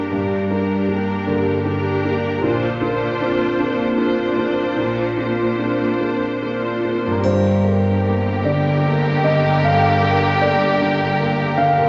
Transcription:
Already playing: grand piano A#3 D4 A#4, viola section D4 G4, harp D4 G4, violin section A#4
0.11 double bass section G1, harp G2, cello section G2, grand piano G2
0.50 harp A#3, viola section D4 G4, grand piano D4 A#4, violin section A#4
0.88 grand piano A#3 D4 A#4, harp G4
1.26 cello section G2, harp D3, grand piano A#3 D4 A#4
1.65 grand piano D4 A#4, viola section D4 G4, harp G4, violin section A#4
2.04 grand piano A#3 D4 A#4
2.41 double bass section A#1, harp A#2, cello section A#2, grand piano A#2, viola section D4 F4, violin section C5
2.81 viola section D4 F4, grand piano D4 A#4, violin section C5
3.19 grand piano C4 D4 A#4, harp F4
3.58 cello section A#2, grand piano C4 D4 A#4
3.97 grand piano D4 A#4, viola section D4 F4, harp F4, violin section C5
4.37 grand piano C4 D4 A#4
4.76 double bass section A#1, cello section A#2, harp A#2, grand piano A#2
5.17 harp C4, grand piano D4 A#4, viola section D4 F4, violin section C5
5.58 grand piano C4 D4 A#4, harp F4
6.00 cello section A#2, grand piano C4 D4 A#4
6.41 grand piano D4 A#4, viola section D4 F4, harp F4, violin section C5
6.84 grand piano C4 D4 A#4
7.06 harp G2
7.11 harp A#3
7.19 double bass section G1, harp G4, violin section A#4
7.24 cello section G2, grand piano G2 C5, viola section D3, violin section G4, triangle
7.65 grand piano A#4
8.05 grand piano A#3
8.45 grand piano D3 D5
8.84 grand piano A#3
9.24 grand piano D3 D#5
9.64 grand piano G2 F5
10.03 grand piano A#4
10.42 grand piano A#3 D5
10.82 grand piano D3
11.20 grand piano A#3
11.57 grand piano D3 F5
11.78 harp A#2
11.82 harp C4

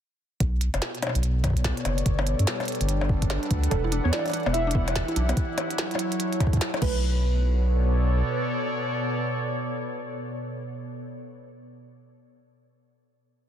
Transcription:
0.40 analog synth bass B1, ambient pad B2, kick, closed hi-hat
0.61 closed hi-hat
0.74 analog synth bass F#1, closed hi-hat, percussion blips
0.79 ambient pad B3 A4, snare, closed hi-hat
0.95 closed hi-hat
1.02 closed hi-hat, percussion blips
1.07 percussion blips
1.09 percussion blips
1.15 analog synth bass B1, ambient pad C#5 D5, closed hi-hat
1.23 closed hi-hat
1.44 kick, closed hi-hat, percussion blips
1.47 kick
1.50 kick
1.53 kick, closed hi-hat
1.64 kick, snare, closed hi-hat
1.77 closed hi-hat
1.85 analog synth bass F#1, closed hi-hat, percussion blips
1.98 closed hi-hat
2.06 analog synth bass G1, ambient pad G3, kick, closed hi-hat
2.19 percussion blips
2.27 closed hi-hat
2.39 analog synth bass G2, closed hi-hat
2.47 ambient pad D4, snare, closed hi-hat
2.60 closed hi-hat, percussion blips
2.65 closed hi-hat
2.68 closed hi-hat
2.72 closed hi-hat
2.75 closed hi-hat
2.81 analog synth bass G1, ambient pad B4 F#5, closed hi-hat
2.89 closed hi-hat
3.01 percussion blips
3.09 kick
3.22 kick, closed hi-hat
3.30 snare, closed hi-hat, percussion blips
3.43 closed hi-hat
3.51 analog synth bass D2, kick, closed hi-hat
3.64 closed hi-hat
3.70 analog synth bass E1, ambient pad E3, synth keys A4, kick, closed hi-hat, percussion blips
3.84 synth arpeggio sound E4
3.92 synth arpeggio sound D4, closed hi-hat
4.04 analog synth bass E2, synth arpeggio sound B3, ambient pad E4, synth keys C#5
4.11 synth arpeggio sound E4, synth keys D5, snare, closed hi-hat, percussion blips
4.19 percussion blips
4.26 closed hi-hat, percussion blips
4.28 closed hi-hat
4.30 closed hi-hat, percussion blips
4.32 closed hi-hat
4.34 synth arpeggio sound D4, closed hi-hat
4.43 analog synth bass E1, synth arpeggio sound B3, closed hi-hat, percussion blips
4.48 ambient pad G4 D5
4.53 synth arpeggio sound E4, synth keys E5, closed hi-hat
4.67 synth arpeggio sound D4, closed hi-hat
4.75 synth arpeggio sound B3, kick
4.88 closed hi-hat, percussion blips
4.96 kick, snare, closed hi-hat
5.08 synth arpeggio sound E4, closed hi-hat
5.16 analog synth bass B1, synth arpeggio sound D4, closed hi-hat
5.29 synth arpeggio sound B3, closed hi-hat, percussion blips
5.37 ambient pad F#3, kick, closed hi-hat
5.58 closed hi-hat, percussion blips
5.64 ambient pad C#5
5.71 closed hi-hat
5.78 snare, closed hi-hat
5.91 closed hi-hat, percussion blips
5.96 ambient pad A4, closed hi-hat
6.12 closed hi-hat
6.20 closed hi-hat
6.33 closed hi-hat
6.40 kick, closed hi-hat, percussion blips
6.47 kick
6.53 kick, closed hi-hat
6.57 kick, snare, closed hi-hat
6.74 closed hi-hat, percussion blips
6.82 analog synth bass B1, ambient pad B2, synth arpeggio sound A3, synth keys B4, kick, crash
6.89 ambient pad B3
7.17 ambient pad A4
7.22 ambient pad C#5
7.28 ambient pad D5

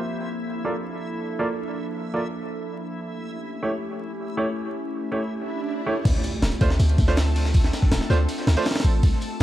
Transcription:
Already playing: ambient pad F3 A#3, synth texture E4 E5
0.08 ambient pad D4 A4
0.65 grand piano A#3 F4 A4 D5
1.39 grand piano A#3 F4 A4 D5
2.14 grand piano A#3 F4 A4 D5
3.06 ambient pad A3 C#4 E4 G4
3.63 grand piano A3 E4 G4 C#5
4.37 grand piano A3 E4 G4 C#5
5.12 grand piano A3 E4 G4 C#5
5.30 swell
5.86 grand piano A3 E4 G4 C#5
6.05 808-style bass D2, ambient pad A3 C4 D4 F4, synth texture A4 A5, kick, crash, ride, tambourine, impact
6.14 snare
6.23 ride, tambourine
6.42 808-style bass D1, snare, ride, tambourine
6.51 closed hi-hat, ride
6.61 808-style bass D2, grand piano A3 D4 F4 C5, kick, ride, tambourine
6.70 snare
6.79 808-style bass D2, ride, tambourine
6.89 ride
6.98 808-style bass D2, kick, ride, tambourine
7.07 grand piano A3 D4 F4 C5, snare
7.16 snare, ride, tambourine
7.35 open hi-hat, ride
7.45 snare
7.54 kick, ride, tambourine
7.64 snare
7.73 snare, ride, tambourine
7.82 kick, snare
7.91 808-style bass D1, snare, open hi-hat, tambourine
8.01 snare
8.10 808-style bass D2, grand piano A3 D4 F4 C5, snare, tambourine
8.28 ride, tambourine
8.38 snare, tambourine
8.47 808-style bass D2, snare, ride, tambourine
8.52 snare, tambourine
8.57 grand piano A3 D4 F4 C5, snare, ride, tambourine
8.61 snare, tambourine
8.65 snare, ride, tambourine
8.71 snare, ride
8.76 snare, ride
8.80 snare, ride
8.84 808-style bass A1, ride, tambourine
9.03 808-style bass C2, ambient pad A#3 C4 G4, kick, ride, tambourine
9.12 snare
9.21 ride, tambourine

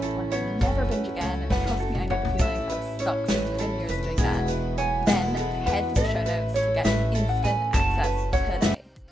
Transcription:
Already playing: upright bass A1, steel-string acoustic guitar E2 E3 C#4, twelve-string acoustic guitar A2 E3 A3 C#4 E4, clean electric guitar C#4
0.02 steel-string acoustic guitar E4, ukulele A4, closed hi-hat
0.30 twelve-string acoustic guitar A3 C#4 E4, clean electric guitar B3, ukulele C#5, closed hi-hat
0.60 upright bass F#1, steel-string acoustic guitar F#2, twelve-string acoustic guitar F#3 A3 C#4 E4, clean electric guitar C#4, ukulele A4, kick, closed hi-hat
0.91 steel-string acoustic guitar F#3, ukulele B4, closed hi-hat
1.20 upright bass C#2, twelve-string acoustic guitar F#3 A3 C#4 E4, ukulele C#5, closed hi-hat
1.50 upright bass F#1, steel-string acoustic guitar C#3, twelve-string acoustic guitar F#3 A3 C#4 E4, ukulele B4, clean electric guitar F#5, kick, snare
1.66 snare
1.80 steel-string acoustic guitar F#4, ukulele A4
1.95 mid tom
2.10 twelve-string acoustic guitar A3 C#4 E4, ukulele C#5, clean electric guitar F#5, mid tom
2.25 floor tom
2.39 upright bass A1, twelve-string acoustic guitar A2 E3 A3 C#4 E4, ukulele A4, clean electric guitar E5, kick, closed hi-hat, shaker
2.55 shaker
2.69 twelve-string acoustic guitar A3 C#4 E4, ukulele B4, closed hi-hat, shaker
2.99 twelve-string acoustic guitar E3 A3 C#4 E4, ukulele C#5, clean electric guitar C#5, closed hi-hat
3.28 upright bass A1, twelve-string acoustic guitar A2 E3 A3 C#4 E4, ukulele B4, snare, closed hi-hat, shaker
3.58 twelve-string acoustic guitar E3 A3 C#4 E4, ukulele A4, closed hi-hat, shaker
3.87 upright bass F1, twelve-string acoustic guitar A3 C#4 E4, ukulele B4, clean electric guitar B4, closed hi-hat
4.03 steel-string acoustic guitar E4
4.17 upright bass E1, twelve-string acoustic guitar E2 B2 F#3 G#3 B3 E4, steel-string acoustic guitar E3 G#4, ukulele G#4, kick, closed hi-hat, shaker
4.33 shaker
4.47 twelve-string acoustic guitar G#3 B3 E4, ukulele B4, closed hi-hat, shaker
4.51 twelve-string acoustic guitar F#3
4.77 twelve-string acoustic guitar F#3 G#3 B3 E4, ukulele C#5, clean electric guitar G#5, closed hi-hat
5.06 upright bass E1, twelve-string acoustic guitar E2 B2 F#3 G#3 B3 E4, steel-string acoustic guitar E3 C#4, ukulele B4, clean electric guitar F#5, snare, closed hi-hat, shaker
5.22 steel-string acoustic guitar E4
5.36 twelve-string acoustic guitar F#3 G#3 B3 E4, steel-string acoustic guitar G#4, ukulele A4, closed hi-hat, shaker
5.66 upright bass E2, twelve-string acoustic guitar F#3 G#3 B3 E4, ukulele B4, clean electric guitar F#5, closed hi-hat
5.95 upright bass A1, twelve-string acoustic guitar A2 E3 A3 C#4 E4, ukulele A4, clean electric guitar E5, kick, closed hi-hat, shaker
6.10 shaker
6.25 twelve-string acoustic guitar A3 C#4 E4, ukulele B4, closed hi-hat, shaker
6.54 twelve-string acoustic guitar E3 A3 C#4, clean electric guitar C#5, ukulele C#5, closed hi-hat
6.58 twelve-string acoustic guitar E4
6.84 upright bass A1, twelve-string acoustic guitar A2 E3 A3 C#4 E4, ukulele B4, clean electric guitar E5, snare, closed hi-hat, shaker
7.14 twelve-string acoustic guitar E3 A3 C#4 E4, ukulele A4, closed hi-hat, shaker
7.29 clean electric guitar F#5
7.44 upright bass A2, twelve-string acoustic guitar A3 C#4 E4, ukulele B4, clean electric guitar G#5, closed hi-hat
7.73 upright bass F#1, twelve-string acoustic guitar F#2 C#3 E3 A3 C#4 F#4, ukulele A4, clean electric guitar A5, kick, closed hi-hat, shaker
8.03 twelve-string acoustic guitar E3 A3 C#4 F#4, ukulele B4, closed hi-hat, shaker
8.18 shaker
8.33 twelve-string acoustic guitar E3 A3 C#4 F#4, ukulele C#5, clean electric guitar F#5, kick, closed hi-hat, shaker
8.62 upright bass F#1, twelve-string acoustic guitar F#2 C#3 E3 A3 C#4 F#4, ukulele B4, clean electric guitar E5, snare, closed hi-hat, shaker

